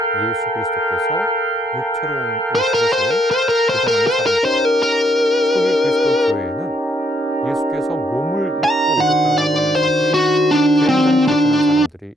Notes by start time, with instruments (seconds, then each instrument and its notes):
Already playing: tonewheel organ A4 A#4 F5 G5
2.55 lead electric guitar C5
2.74 lead electric guitar A#4
2.93 lead electric guitar C5
3.11 lead electric guitar A#4
3.31 lead electric guitar C5
3.49 lead electric guitar A#4
3.69 lead electric guitar C5
3.88 lead electric guitar A#4
4.07 lead electric guitar C5
4.26 lead electric guitar A#4
4.43 tonewheel organ C#4 D#4 G4 A#4, lead electric guitar C5
4.65 lead electric guitar A#4
4.83 lead electric guitar A#4
8.64 lead electric guitar A#5
8.97 tonewheel organ D#3 D4 F#4 C5, lead electric guitar F#5
9.38 lead electric guitar D5
9.75 lead electric guitar C5
10.14 lead electric guitar F#4
10.51 lead electric guitar D4
10.89 lead electric guitar C4
11.28 lead electric guitar D4